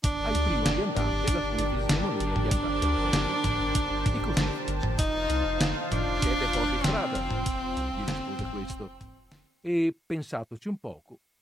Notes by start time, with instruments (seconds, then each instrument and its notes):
0.04 analog synth bass G1, string machine D4, tenor saxophone D4, analog synth pad G4 A#4 D5 A5, kick, closed hi-hat
0.20 analog synth bass G1
0.35 analog synth bass D2, closed hi-hat
0.50 analog synth bass G1
0.66 analog synth bass G1, snare, closed hi-hat
0.97 analog synth bass G1, string machine D4, tenor saxophone D4, closed hi-hat, mid tom
1.12 analog synth bass G1
1.28 analog synth bass G1, kick, closed hi-hat
1.43 analog synth bass G1
1.58 analog synth bass G1, closed hi-hat
1.74 analog synth bass G1
1.89 analog synth bass G1, string machine D4, tenor saxophone D4, snare, closed hi-hat
2.20 analog synth bass G1, closed hi-hat
2.36 analog synth bass G1, mid tom
2.51 analog synth bass G1, analog synth pad C5, kick, closed hi-hat
2.67 analog synth bass G1
2.82 analog synth bass D2, closed hi-hat
2.98 analog synth bass G1
3.13 analog synth bass G1, snare, closed hi-hat
3.44 analog synth bass G1, kick, closed hi-hat, mid tom
3.60 analog synth bass G1
3.75 analog synth bass G1, kick, closed hi-hat
3.90 analog synth bass G1
4.06 analog synth bass G1, kick, closed hi-hat, mid tom
4.21 analog synth bass G1
4.37 analog synth bass G1, snare, closed hi-hat
4.68 analog synth bass G1, closed hi-hat
4.83 analog synth bass G1, mid tom
4.99 analog synth bass F1, string machine D#4, tenor saxophone D#4, analog synth pad F4 C5 F5, kick, closed hi-hat
5.14 analog synth bass F1
5.30 analog synth bass C2, closed hi-hat
5.45 analog synth bass F1
5.61 analog synth bass F1, snare, closed hi-hat
5.91 analog synth bass F1, string machine D4, tenor saxophone D4, closed hi-hat, mid tom
6.07 analog synth bass F1
6.22 analog synth bass F1, kick, closed hi-hat
6.38 analog synth bass F1
6.53 analog synth bass F1, closed hi-hat
6.69 analog synth bass F1
6.84 analog synth bass F1, string machine C4, tenor saxophone C4, snare, closed hi-hat
7.15 analog synth bass F1, closed hi-hat
7.31 analog synth bass F1, mid tom
7.46 analog synth bass F1, kick, closed hi-hat
7.62 analog synth bass F1
7.77 analog synth bass C2, closed hi-hat
7.92 analog synth bass F1
8.08 analog synth bass F1, snare, closed hi-hat
8.39 analog synth bass F1, kick, closed hi-hat, mid tom
8.54 analog synth bass F1
8.70 analog synth bass F1, kick, closed hi-hat
8.85 analog synth bass F1
9.01 analog synth bass F1, kick, closed hi-hat, mid tom
9.16 analog synth bass F1
9.32 analog synth bass F1, snare, closed hi-hat
9.63 analog synth bass F1, closed hi-hat
9.78 analog synth bass F1, mid tom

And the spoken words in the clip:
al primo viandante la cui fisionomia gli andasse a genio, e così fece. Siete fuori di strada? gli rispose questo, e pensatoci un poco,